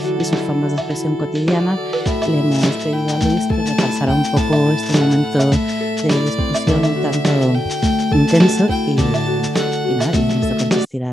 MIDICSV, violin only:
0, 0, Header, 1, 2, 480
1, 0, Start_track
1, 0, Tempo, 576923
1, 1712, Time_signature, 4, 2, 24, 8
1, 9030, End_track
2, 0, Start_track
2, 0, Title_t, "Violin"
2, 0, Program_c, 0, 40
2, 0, Note_on_c, 0, 69, 88
2, 1198, Note_off_c, 0, 69, 0
2, 1238, Note_on_c, 0, 74, 86
2, 1663, Note_on_c, 0, 78, 65
2, 1676, Note_off_c, 0, 74, 0
2, 1718, Note_on_c, 0, 76, 106
2, 1730, Note_off_c, 0, 78, 0
2, 2435, Note_on_c, 0, 79, 108
2, 2447, Note_off_c, 0, 76, 0
2, 2913, Note_on_c, 0, 81, 115
2, 2926, Note_off_c, 0, 79, 0
2, 3393, Note_off_c, 0, 81, 0
2, 3398, Note_on_c, 0, 79, 107
2, 3636, Note_on_c, 0, 81, 112
2, 3649, Note_off_c, 0, 79, 0
2, 4119, Note_on_c, 0, 78, 99
2, 4131, Note_off_c, 0, 81, 0
2, 4598, Note_on_c, 0, 76, 108
2, 4611, Note_off_c, 0, 78, 0
2, 5072, Note_off_c, 0, 76, 0
2, 5077, Note_on_c, 0, 74, 106
2, 5555, Note_on_c, 0, 76, 104
2, 5568, Note_off_c, 0, 74, 0
2, 6278, Note_on_c, 0, 79, 113
2, 6291, Note_off_c, 0, 76, 0
2, 6759, Note_on_c, 0, 81, 112
2, 6771, Note_off_c, 0, 79, 0
2, 7232, Note_off_c, 0, 81, 0
2, 7237, Note_on_c, 0, 79, 98
2, 7458, Note_off_c, 0, 79, 0
2, 7475, Note_on_c, 0, 81, 108
2, 7920, Note_off_c, 0, 81, 0
2, 7955, Note_on_c, 0, 78, 96
2, 8437, Note_on_c, 0, 76, 107
2, 8450, Note_off_c, 0, 78, 0
2, 8915, Note_off_c, 0, 76, 0
2, 8919, Note_on_c, 0, 74, 101
2, 9030, Note_off_c, 0, 74, 0
2, 9030, End_track
0, 0, End_of_file